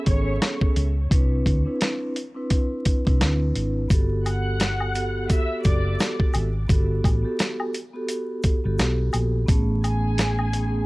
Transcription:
Already playing: B3 C#4 G#4 A4
0.06 G#1 C#5 C#6, kick, closed hi-hat
0.42 cross-stick, snare, closed hi-hat
0.61 kick
0.76 C#2, closed hi-hat
1.10 C2 C4 D4 E4 B4, kick, closed hi-hat
1.46 D2, kick, closed hi-hat
1.65 C4 D4 E4 B4
1.81 cross-stick, snare, closed hi-hat
2.16 closed hi-hat
2.34 C4 D4 E4 B4
2.50 kick, closed hi-hat
2.85 kick, closed hi-hat
3.05 C2 C4 D4 E4 B4, kick, closed hi-hat
3.21 D2, cross-stick, snare, closed hi-hat
3.56 G#1, closed hi-hat
3.88 G1 B3 F#4 G4 A4, kick, closed hi-hat, shaker
4.25 F#5 F#6, closed hi-hat, high woodblock, shaker
4.60 cross-stick, snare, closed hi-hat, shaker
4.80 high woodblock
4.94 B3 F#4 G4 A4, closed hi-hat, shaker
5.28 B3 F#4 G4 A4 E5 E6, kick, closed hi-hat, shaker
5.63 F#1 D5 D6, kick, closed hi-hat, shaker
5.99 cross-stick, snare, closed hi-hat, shaker
6.20 kick
6.34 G#1, closed hi-hat, high woodblock, shaker
6.68 G1 B3 F#4 G4 A4, kick, closed hi-hat, shaker
7.04 A1, kick, closed hi-hat, high woodblock, shaker
7.23 B3 F#4 G4 A4
7.39 cross-stick, snare, closed hi-hat, shaker
7.60 high woodblock
7.74 closed hi-hat, shaker
7.93 B3 F#4 G4 A4
8.09 closed hi-hat, shaker
8.43 kick, closed hi-hat, shaker
8.64 G1 B3 F#4 G4 A4
8.79 B1, cross-stick, snare, closed hi-hat, shaker
9.13 A#1, closed hi-hat, high woodblock, shaker
9.46 A1 A3 B3 C#4 G#4, kick, closed hi-hat, shaker
9.84 G#4 G#5, closed hi-hat, high woodblock, shaker
10.18 cross-stick, snare, closed hi-hat, shaker
10.39 high woodblock
10.53 A3 B3 C#4 G#4, closed hi-hat, shaker

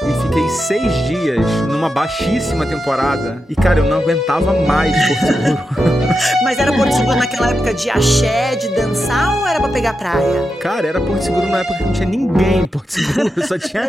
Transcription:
Already playing: D5
0.01 B1 B2 E3 A3 B3 A4
0.19 C#5
0.28 E2 E3 G#3 B3 F#4
0.32 B4
0.59 E5
0.83 B1 B2 E3 G#3 B3 F#4
1.13 D5
1.37 A1 A2 E3 A3 C#4 A4
1.41 C#5
1.69 C#5
1.96 E5
2.19 E1 E2 E3 A3 C#4 A4
2.46 C#2 C#3 F3 B3 C#4 G#4
2.50 F5
3.01 G#1 G#2 F3 B3 C#4 G#4
3.57 F#1 F#2 F#3 A3 C#4 A4 C#5
3.98 B4
4.39 C#2 C#3 F#3 A3 C#4 A4 C#5
4.67 F#1 F#2 F#3 A3 C#4 A4 F#5
5.22 C#2 C#3 F#3 A3 C#4 A4
5.77 B1 B2 D3 A3 B3 F#4 D5
6.05 F#5
6.59 F#1 F#2 D3 A3 B3 F#4 G#5
6.86 B1 B2 D3 A3 B3 F#4 F#5
7.40 F#1 F#2 D3 A3 B3 F#4 D5
7.95 B1 B2 D3 G#3 B3 G#4 D5
8.35 C#5
8.76 B1 B2 D3 G#3 B3 G#4 D5
9.03 B1 B2 D3 G#3 B3 G#4 G#5
9.58 B1 B2 D3 G#3 B3 G#4
10.12 C#2 C#3 F3 G#3 C#4 G#4 C#5
10.54 B4
10.96 G#1 G#2 F3 G#3 C#4 G#4
11.09 C#5
11.22 C#2 C#3 F3 G#3 C#4 G#4 F5
11.80 G#1 G#2 F3 G#3 C#4 G#4
12.15 D#2
12.22 E2
12.29 F2
12.34 F#1 F#2 E3 F#3 A3 C#4 F#4 C#5

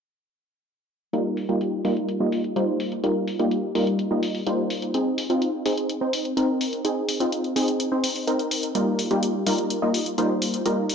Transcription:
1.13 G3 A#3 D#4 F4 A#4, closed hi-hat
1.37 open hi-hat
1.49 G3 A#3 D#4 F4 G4, closed hi-hat
1.61 closed hi-hat
1.85 G3 A#3 D#4 F4 A#4, open hi-hat
1.97 closed hi-hat
2.09 closed hi-hat
2.20 G3 A#3 D#4 F4 D#5
2.32 open hi-hat
2.44 closed hi-hat
2.56 G3 A#3 D#4 F4 C5, closed hi-hat
2.80 open hi-hat
2.92 closed hi-hat
3.04 G3 A#3 D#4 F4 A#4, closed hi-hat
3.28 open hi-hat
3.39 G3 A#3 D#4 F4 G4, closed hi-hat
3.51 closed hi-hat
3.75 G3 A#3 D#4 F4 A#4, open hi-hat
3.87 closed hi-hat
3.99 closed hi-hat
4.11 G3 A#3 D#4 F4 D#5
4.23 open hi-hat
4.35 open hi-hat
4.47 G3 A#3 D#4 F4 C5, closed hi-hat
4.70 open hi-hat
4.82 closed hi-hat
4.94 C4 D#4 G#4, closed hi-hat
5.18 open hi-hat
5.30 C4 D#4 F4, closed hi-hat
5.42 closed hi-hat
5.66 C4 D#4 G#4, open hi-hat
5.77 closed hi-hat
5.89 closed hi-hat
6.01 C4 D#4 C5
6.13 open hi-hat
6.25 closed hi-hat
6.37 C4 D#4 A#4, closed hi-hat
6.61 open hi-hat
6.73 closed hi-hat
6.85 C4 D#4 G#4, closed hi-hat
7.09 open hi-hat
7.20 C4 D#4 F4, closed hi-hat
7.32 closed hi-hat
7.44 closed hi-hat
7.56 C4 D#4 G#4, open hi-hat
7.68 closed hi-hat
7.80 closed hi-hat
7.92 C4 D#4 C5
8.04 open hi-hat
8.16 open hi-hat
8.27 C4 D#4 A#4, closed hi-hat
8.39 closed hi-hat
8.51 open hi-hat
8.63 closed hi-hat
8.75 G3 A#3 D#4 F4 A#4, closed hi-hat
8.99 open hi-hat
9.11 G3 A#3 D#4 F4 G4, closed hi-hat
9.23 closed hi-hat
9.47 G3 A#3 D#4 F4 A#4, open hi-hat
9.58 closed hi-hat
9.70 closed hi-hat
9.82 G3 A#3 D#4 F4 D#5
9.94 open hi-hat
10.06 closed hi-hat
10.18 G3 A#3 D#4 F4 C5, closed hi-hat
10.42 open hi-hat
10.54 closed hi-hat
10.66 G3 A#3 D#4 F4 A#4, closed hi-hat
10.89 open hi-hat

